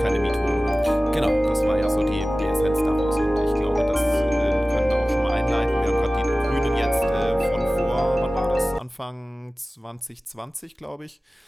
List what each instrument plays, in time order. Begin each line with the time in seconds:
Already playing: sub bass A#1, tonewheel organ C4 D4 F4 G5, vibraphone A#4, ambient pad A#4 F5 G5 D6
0.09 music box D4, vibraphone G#4
0.30 music box D5
0.47 music box D4
0.68 vibraphone D5, music box F5
0.86 sub bass G#1, tonewheel organ A#3 C4 D#4 G#4, ambient pad D#4 G#5 C6, music box D#4
1.06 music box A#4
1.24 music box D#4, vibraphone C5
1.44 music box C5
1.63 music box D#4
1.82 music box D#5
2.01 music box D#4
2.21 music box G#5
2.39 music box D#4, vibraphone A#4
2.60 music box A#4
2.78 music box D#4
2.99 music box C5
3.17 music box D#4, vibraphone G#4
3.37 music box D#5
3.55 music box D#4
3.75 vibraphone D5, music box G#5
3.94 sub bass A#1, tonewheel organ C4 D4 F4 G5, music box D4, ambient pad F5 G5 D6
4.14 music box G4
4.32 music box D4
4.52 music box A#4
4.70 music box D4, vibraphone C5
4.90 music box D5
5.09 music box D4
5.29 music box F5
5.48 music box D4, vibraphone A#4
5.68 music box G4
5.87 music box D4
6.06 music box A#4
6.24 music box D4, vibraphone G#4
6.44 music box D5
6.63 music box D4
6.83 vibraphone C#5, music box F5
7.01 sub bass F#1, tonewheel organ F3 A#3 C#4 G#4, music box F4, ambient pad A#5
7.22 music box A#4
7.40 music box F4, vibraphone C5
7.49 vibraphone C#5
7.58 vibraphone C5, music box C#5
7.78 music box F4
7.98 music box F5
8.17 music box F4
8.37 music box F#5
8.55 music box F4, vibraphone A#4
8.75 music box A#4